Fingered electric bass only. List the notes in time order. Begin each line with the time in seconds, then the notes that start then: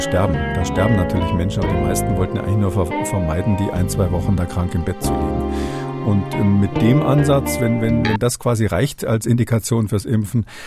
0.33 C#2
0.77 A1
1.62 G#1
3.76 G1
5.04 C#2
6.76 D#3
7.19 D#2
7.89 D#2
8.05 F2